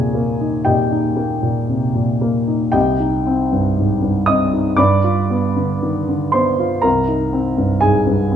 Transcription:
grand piano
Already playing: D#2 A#2 C3 A#3 D#4 G#4 A#4 G5 G#5 A#5
0.14 A#3
0.41 D#4
0.65 A#2 G4 D#5 G5
0.92 D#4
1.16 A#3
1.43 A#2
1.69 C3
1.95 A#2
2.21 A#3
2.48 D#4
2.72 C2 G4 D#5 G5
3.00 D#4
3.27 C4
3.52 G2
3.77 G#2
4.02 G2
4.26 C4 D#5 D#6
4.53 D#4
4.77 G2 D5 B5 D6
5.04 F4
5.30 B3
5.56 D3
5.83 D#3
6.08 D3
6.32 B3 C5 C6
6.59 F4
6.82 C2 A#4 A#5
7.08 D#4
7.33 C4
7.58 G2
7.81 G#2 G#4 G#5
8.07 G2
8.32 C4

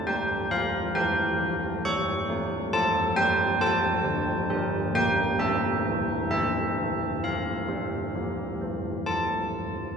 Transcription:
church bells
Already playing: A4
0.07 G3 G5
0.51 F3 F5
0.95 E3 A4 G5
1.40 F3
1.85 G3 C#6
2.29 A3
2.73 F3 A5
3.16 G3 G5
3.61 F3 A4 A5
4.04 D3
4.50 G3 A#4
4.95 A#3 G5
5.39 A3 A4 E5
5.85 E3
6.30 D3 A4 E5
6.76 E3
7.23 F3 F5
7.68 G3
8.15 F3
8.61 E3
9.06 F3 A5

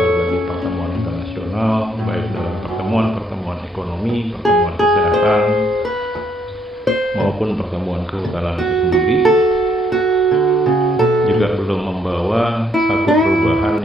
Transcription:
steel-string acoustic guitar
Already playing: A2 A4 C#5
0.28 C#4
0.62 C#4
0.95 A2
1.99 A2
2.36 G2
2.68 F#2
3.04 E2
4.09 E2
4.45 G#4
4.79 G#4
5.12 E2 C5
5.85 B4
6.15 E2
6.87 C5
7.20 D3
8.25 D3
8.58 F#4
8.92 F#4
9.25 D3 A4
9.92 F#4
10.31 D3
10.66 C#3
10.99 B2 A4
11.34 A2
12.39 A2
12.74 E4
13.08 E4
13.42 A2

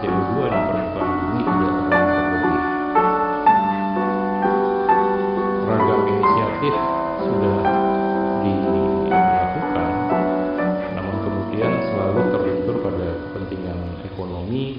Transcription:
grand piano
Already playing: F#3 C#4 F#4 D5
0.07 F#3 C#4 F#4
0.52 B1 E5
1.01 D4 F#4
1.46 F#3 D4 F#4
1.92 F#3 D4 F#4 D5
2.43 D4 F#4
2.95 F#3 D4 F#4 A4
3.46 G2 A5
3.96 B3 F#4
4.42 G3 B3 F#4 G5
4.89 G3 B3 F#4 A5
5.37 B3 F#4
5.80 G3 B3 F#4 B5
6.23 E2 C6
6.72 C4 E4
7.19 G3 C4 E4
7.65 G3 C4 E4 G5
8.14 C4 E4
8.64 G3 C4 E4
9.11 F#2 F#5
9.62 B3 D4
10.10 F#3 B3 D4 E5
10.58 F#2 D5
11.11 A#3 E4
11.62 F#3 A#3 E4 C#5
12.14 B1 F#3 B3 D4 B4

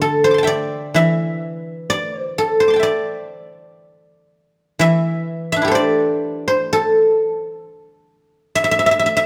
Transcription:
guzheng
Already playing: D3 C5 D5 E5
0.01 A4
0.24 C5
0.31 C6 D6
0.38 A5
0.43 E5 G5
0.47 D5
0.94 E3 E5
1.90 D5
2.19 C5
2.38 A4
2.60 C5
2.68 C6 D6
2.73 G5 A5
2.80 D5 E5
4.79 E3 E5
5.52 E5
5.56 D4
5.62 E4 G4
5.68 A4 C5
5.75 D5
6.48 C5
6.73 A4
8.55 E5
8.64 E5
8.71 E5
8.79 E5
8.86 E5
8.91 E5
8.99 E5
9.06 E5
9.17 E5

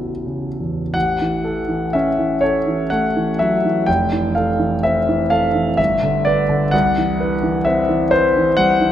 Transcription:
grand piano
Already playing: A1 E2 C#3 B3 E4 F#4
0.25 C#3
0.61 E2
0.94 A1 F#5
1.21 E3
1.44 A4
1.69 E3
1.93 C#4 E5
2.19 E3
2.41 A4 C#5
2.68 E3
2.90 A3 F#5
3.17 E3
3.39 F#3 E5
3.65 E3
3.86 F1 G5
4.13 E3
4.35 A4 F5
4.60 E3
4.83 C4 E5
5.09 E3
5.30 A4 F5
5.55 E3
5.77 G1 E5
6.03 D3
6.25 B4 D5
6.49 D3
6.71 C2 F#5
6.98 E3
7.20 B4
7.43 E3
7.65 C4 E5
7.89 E3
8.11 B4 C5
8.37 E3
8.57 G3 F#5
8.81 E3

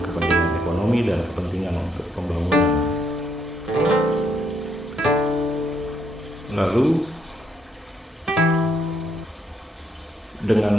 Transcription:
koto
Already playing: D4 E4 G4 A4 C5 D5 E5
0.22 G4
0.30 E4
2.52 D3 D4
3.68 A2
3.74 C3 D3
3.80 E3
3.85 G3
3.89 A3 C4
4.98 E4
5.04 D3 D4
8.28 G4
8.37 E3 E4

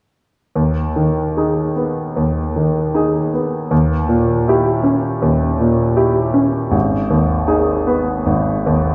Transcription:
grand piano
0.55 D#2
0.96 D#3
1.37 D#4 G#4
1.76 B3
2.16 D#2
2.56 D#3
2.94 D#4 G#4
3.34 B3
3.71 D#2
4.09 A#2
4.48 E4 G4
4.83 C#4
5.22 D#2
5.60 A#2
5.96 E4 G4
6.34 C#4
6.71 G#1
7.10 D#2
7.48 D#4 G#4
7.87 B3
8.26 G#1
8.66 D#2

